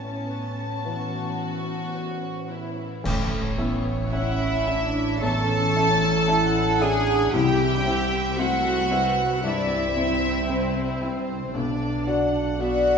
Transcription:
Already playing: A1 A2 B3 C#4 E4 C#5 A5
0.30 B4
0.84 E3 E4 F#4 B4
1.40 E4
1.95 C#5
2.50 E4 B4
3.04 A1 A2 A3 C#5, concert bass drum, crash
3.58 B3 C#4 E4 E5
4.12 C#4 E4 C#5 E5 F#5
4.67 C#4 D4 E4 E5
5.21 E2 E3 C#4 A4 C#5 A5
5.75 C#4 E4 E5
6.27 C#4 E4 C#5 E5 F#5
6.80 C#4 D4 E4 G#4 E5 G#5
7.33 C2 C3 E4 G4 E5 G5
7.86 C4 E4 E5
8.38 A3 C4 E4 F#4 C5 E5 F#5
8.91 C4 E4 B4 E5
9.43 G2 G3 C4 E4 D5 E5
9.97 C4 E4 C5 E5
10.49 C4 E4 C5 E5
11.02 C4 E4 E5
11.55 B1 B2 D4 D5
12.07 B3 D4 F#4 D5 F#5
12.59 B3 D4 F#4 D5 E5 F#5

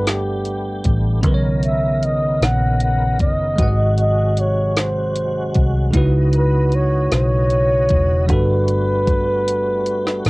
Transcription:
Already playing: G1 G3 A3 B3 D4 G4 A4 B4 F#5
0.07 G4, snare, closed hi-hat
0.45 closed hi-hat
0.84 A1, kick, closed hi-hat
1.21 B1 C#3 D#3 B3 A#4, kick, closed hi-hat
1.26 A#4 B4
1.34 C#5
1.63 E5, closed hi-hat
2.03 D#5, closed hi-hat
2.41 A#1 F#5, snare, closed hi-hat
2.80 F#5, closed hi-hat
3.19 F#1 D#5, kick, closed hi-hat
3.56 G#1 C3 D#3 F#3 G#3 F#4, kick, closed hi-hat
3.61 B4 F#5
3.68 D#5
3.98 D#5, closed hi-hat
4.37 C#5, closed hi-hat
4.77 C5, snare, closed hi-hat
5.16 closed hi-hat
5.54 C2, kick, closed hi-hat
5.91 C#2 C#3 G#3 B3 D#4 E4 D#5, kick, closed hi-hat
5.96 F#4 B4
6.33 B4, closed hi-hat
6.72 C#5, closed hi-hat
7.12 B1 C#5, snare, closed hi-hat
7.50 closed hi-hat
7.89 E1, kick, closed hi-hat
8.26 G1 G3 A3 D4 F#4, kick, closed hi-hat
8.31 A4 B4
8.68 closed hi-hat
9.07 kick, closed hi-hat
9.48 closed hi-hat
9.86 closed hi-hat
10.07 snare
10.25 A1, closed hi-hat

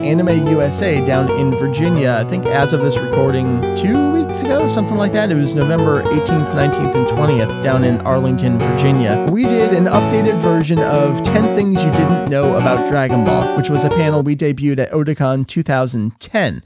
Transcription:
Already playing: A2 E3 C#4 E4
0.28 A2 B4
0.46 G#2 A4
0.62 F#2 F#4
0.78 A#3
0.96 G4
1.13 F#4
1.29 A#4
1.52 A#4
1.61 G2
1.77 A#2
1.85 B4
1.94 B2 C#5
2.11 B3
2.28 D4
2.45 A#4
2.62 B4
2.80 A#4
2.94 A#2 B4
3.12 G2 A#4
3.28 F#2 F#4
3.45 A#3
3.63 G4
3.94 F#4
4.29 G4
4.45 A4
4.51 B4
4.59 A2 E3 C#4 A4
4.79 E3
4.96 C#4
5.13 E4
5.46 E4
5.61 A2 B4
5.78 G#2 A4
5.94 F#2 A#3 C#4 F#4
6.05 A#4
6.12 A#3
6.17 A#4
6.29 F#4
6.39 F#4
6.45 C#4
6.50 G4
6.61 F#4
6.72 G4
6.85 F#4
6.94 G2 A#4
7.06 G4
7.10 A#2
7.17 F#4
7.27 B2 A#4
7.39 B4
7.44 F#3
7.49 B4
7.61 A#2
7.72 G4
7.77 G2
7.83 E4
7.93 F#2 F#4
8.10 F#3
8.45 C#4
8.60 F#2 C#3 F#3 A#3 C#4 F#4
8.93 F#3 A#3 C#4 F#4
9.09 F#3 A#3 C#4 F#4
9.27 muted nylon-string guitar stroke
9.44 F#3 A#3 C#4 F#4
9.60 F#3 A#3 C#4 F#4
9.93 A2 C#3 E3 A3 C#4 A4
10.26 E3 A3 C#4 A4
10.43 E3 A3 C#4 A4
10.60 muted nylon-string guitar stroke
10.77 E3 A3 C#4 A4
10.93 E3 A3 C#4 A4
11.26 F#2 C#3 F#3 A#3 C#4 F#4
11.43 F#3 A#3 C#4 F#4
11.59 muted nylon-string guitar stroke
11.75 F#3 A#3 C#4 F#4
11.92 F#2 C#3 F#3 A#3 C#4 F#4
12.10 F#3 A#3 C#4 F#4
12.26 muted nylon-string guitar stroke
12.43 F#3 A#3 C#4 F#4
12.59 B2 F#3 C#4 D4 F#4
12.76 C#4 D4 F#4
12.92 muted nylon-string guitar stroke
13.09 C#4 D4 F#4
13.26 B2 F#3 C#4 D4 F#4
13.41 C#4 D4 F#4 G4
13.57 F#4, muted nylon-string guitar stroke
13.75 C#4 D4 F#4
13.91 F#2 A#4

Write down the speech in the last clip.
Anime USA down in Virginia. I think as of this recording, two weeks ago, something like that. It was November 18th, 19th, and 20th down in Arlington, Virginia. We did an updated version of 10 Things You Didn't Know About Dragon Ball, which was a panel we debuted at Otakon 2010.